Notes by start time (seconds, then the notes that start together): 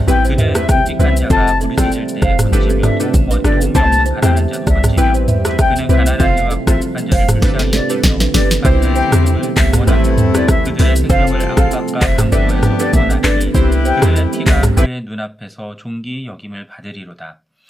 0.08 A1 C3 G3 A3 C4 E4 G4 B4 G5, shaker
0.25 E4 C5, shaker
0.38 E2 G4 E5, mid tom, shaker
0.55 C4 E4 G4 B4 E5, cross-stick, shaker
0.69 D2 G4 E5 G5, kick, cross-stick, shaker
0.86 shaker
0.99 C2 C4 E4 G4 B4 C5 E5, shaker
1.16 shaker
1.30 F1 F3 A3 C4 F4 A4 C5 A5, kick, shaker
1.48 shaker
1.61 C4 A4, shaker
1.77 A1 C4 F4 A4 C5 D5 G5, kick, cross-stick, shaker
1.92 shaker
2.08 shaker
2.22 F1 E4 C5 F5, kick, cross-stick, shaker
2.39 cross-stick, mid tom, shaker
2.52 G1 D3 B3 D4 G4 A4 B4, shaker
2.69 C4 A4, shaker
2.83 F4 D5 E5, cross-stick, mid tom, shaker
3.00 D4 G4 A4 B4, shaker
3.14 A1, kick, shaker
3.31 D4 B4, shaker
3.44 G1 D4 G4 A4 B4 D5, cross-stick, shaker
3.61 C4 A4, shaker
3.75 C2 E3 G3 C4 E4 G4 C5 A5, kick, shaker
3.92 shaker
4.06 E4 C5, shaker
4.22 E2 C4 E4 G4 C5 E5 G5, cross-stick, shaker
4.37 shaker
4.53 shaker
4.67 C2 F4 D5 E5, kick, cross-stick, shaker
4.84 cross-stick, mid tom, shaker
4.97 A1 C3 G3 A3 C4 E4 G4 B4 G5, shaker
5.14 E4 C5, shaker
5.28 E2 G4 E5, mid tom, shaker
5.45 C4 E4 G4 B4 E5, cross-stick, shaker
5.59 D2 G4 E5 G5, kick, cross-stick, shaker
5.76 shaker
5.89 C2 C4 E4 G4 B4 C5 E5, shaker
6.06 shaker
6.20 F1 F3 C4 F4 A4 C5 F5, kick, shaker
6.37 shaker
6.50 C4 A4, shaker
6.67 A1 C4 F4 A4 C5 E5, kick, cross-stick, shaker
6.81 shaker
6.98 shaker
7.12 F1 E4 C5 F5, kick, open hi-hat, shaker
7.28 cross-stick, mid tom, shaker
7.42 G1 D3 A3 B3 D4 G4 A4 B4, kick, snare, shaker
7.59 B3 G4, snare, shaker
7.73 C4 A4 D5, snare, shaker
7.90 D4 G4 A4 B4, shaker
8.03 A1, kick, snare, shaker
8.20 D4 B4, snare, shaker
8.34 G1 D4 G4 A4 B4 D5, snare, open hi-hat, shaker
8.51 D4 B4, snare, shaker
8.65 C2 E3 G3 C4 E4 G4 C5, kick, shaker
8.82 shaker
8.96 E4 C5 G5, shaker
9.12 E2 C4 E4 G4 A4 C5, cross-stick, shaker
9.26 shaker
9.43 B3 G4, shaker
9.57 C2 B3 G4 E5, kick, cross-stick, clap, open hi-hat, shaker
9.73 cross-stick, mid tom, shaker
9.87 A1 C3 A3 C4 E4 G4 A4 B4 E5, shaker
10.04 shaker
10.18 E2, mid tom, shaker
10.35 C4 E4 G4 B4 D5, cross-stick, shaker
10.48 D2 E5, kick, cross-stick, shaker
10.65 B3 G4, shaker
10.79 C2 C4 E4 G4 A4 B4 E5, open hi-hat, shaker
10.96 shaker
11.10 F1 F3 C4 F4 A4 C5 F5, kick, shaker
11.27 shaker
11.40 E4 C5, shaker
11.57 A1 C4 F4 A4 C5 F5, kick, cross-stick, shaker
11.71 C4 A4, shaker
11.88 shaker
12.01 F1 E4 C5 E5, kick, cross-stick, clap, open hi-hat, shaker
12.18 cross-stick, mid tom, shaker
12.32 G1 D3 B3 D4 G4 A4 B4 D5 E5, shaker
12.49 shaker
12.62 D4 B4, cross-stick, mid tom, shaker
12.79 C4 D4 G4 A4 B4 D5, shaker
12.93 A1 E5, kick, shaker
13.10 C4 A4, shaker
13.24 G1 D4 G4 A4 B4 D5, cross-stick, clap, open hi-hat, shaker
13.41 shaker
13.54 C2 E3 G3 C4 E4 G4 B4 C5, kick, shaker
13.72 shaker
13.85 E4 C5 G5, shaker
14.02 E2 C4 E4 G4 A4 C5, cross-stick, shaker
14.16 shaker
14.33 B3 G4, shaker
14.46 C2 B3 G4 E5, kick, cross-stick, clap, open hi-hat, shaker
14.63 cross-stick, mid tom, shaker
14.77 A1 C3 A3 C4 E4 G4 A4 B4 E5, shaker